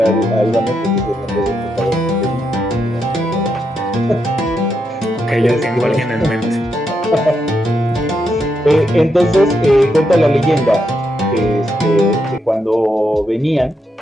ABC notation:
X:1
M:4/4
L:1/16
Q:"Swing 16ths" 1/4=97
K:Cmix
V:1 name="Twelve-string acoustic guitar" clef=bass
G,, B,,2 C, E, G, C,2 G,, B,,2 C, E, G, C,2 | G,, B,,2 C, E, G, C,2 G,, B,,2 C, E, G, C,2 | A,, B,,2 D, F, A, D,2 A,, B,,2 D, F, A, D,2 | A,, B,,2 D, F, A, D,2 A,, B,, z A,, D, B,, D A,, |
G,, B,,2 C, E, G, C,2 G,, B,,2 C, E, G, C,2 |]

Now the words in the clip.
al, baño, pues dice el nombre del portador de niños, porque va portador de niños. Ok, ya tengo a alguien en mente. Eh, entonces, eh, cuenta la leyenda que, este, que cuando venían